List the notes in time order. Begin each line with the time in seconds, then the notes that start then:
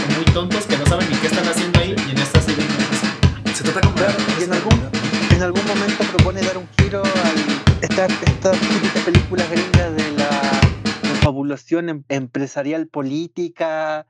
0.09 snare
0.27 kick
0.50 snare
0.69 snare
0.86 kick
0.99 snare
1.12 snare
1.22 snare
1.32 snare
1.42 snare
1.56 snare
1.75 kick
1.96 snare
2.15 snare
2.35 kick
2.47 snare
2.59 snare
2.68 snare
2.78 snare
2.91 snare
3.03 snare
3.23 kick
3.45 snare
3.64 snare
3.83 kick
3.96 snare
4.07 snare
4.18 snare
4.28 snare
4.52 snare
4.71 kick
4.93 snare
5.03 snare
5.12 snare
5.21 snare
5.30 kick
5.55 snare
5.66 snare
5.75 snare
5.87 snare
6.00 snare
6.19 kick
6.41 snare
6.79 kick
7.03 snare
7.14 snare
7.24 snare
7.35 snare
7.48 snare
7.67 kick
7.90 snare
8.08 snare
8.27 kick
8.52 snare
8.61 snare
8.70 snare
8.82 snare
8.95 snare
9.15 kick
9.37 snare
9.55 snare
9.74 kick
9.98 snare
10.17 snare
10.30 snare
10.42 snare
10.52 snare
10.62 kick
10.85 snare
11.03 snare
11.13 snare
11.22 kick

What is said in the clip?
o muy tontos que no saben ni qué están haciendo ahí Sí. y en esta serie no es así. Se trata como Claro, de pegarlos en a la algún- realidad, ¿no? En algún momento propone dar un giro al estas estas típicas películas gringas de la confabulación em- empresarial política.